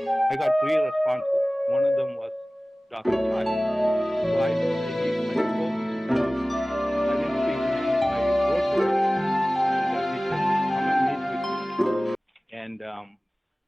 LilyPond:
<<
  \new Staff \with { instrumentName = "Synth bell" } { \time 4/4 \key g \mixolydian \tempo 4 = 79 r1 | r8 a''2 r4. | r8 d'''2 g''4. | r2. c'''4 | }
  \new Staff \with { instrumentName = "Soft synth lead" } { \time 4/4 \key g \mixolydian g''8 dis''4 des''2 r8 | r8 e''16 dis''8. cis''8 b'4. r8 | r8 e''16 d''8. e''4 d''4 g''8 | a''8 g''8 f''8 a''8 g''8 f''4 r8 | }
  \new Staff \with { instrumentName = "Felt piano" } { \time 4/4 \key g \mixolydian r1 | <b, a e' cis''>2. <b, a dis' e' a'>4 | <c bes e' f' d''>2.~ <c bes e' f' d''>8 <g f' a' c''>8~ | <g f' a' c''>2.~ <g f' a' c''>8 <bes, aes ees' c''>8 | }
  \new Staff \with { instrumentName = "String section" } { \time 4/4 \key g \mixolydian << { r1 | e'1 | f'1~ | f'2.~ f'8 ees'8 | } \\ { r1 | <a b>1 | <c bes d'>2.~ <c bes d'>8 <g c'>8~ | <g c'>2.~ <g c'>8 <aes bes>8 | } >> }
  \new Staff \with { instrumentName = "808-style bass" } { \clef bass \time 4/4 \key g \mixolydian r1 | b,,4. a,,2~ a,,8 | c,2~ c,8 c,8. d,16 r8 | g,,4. g,,2 r8 | }
>>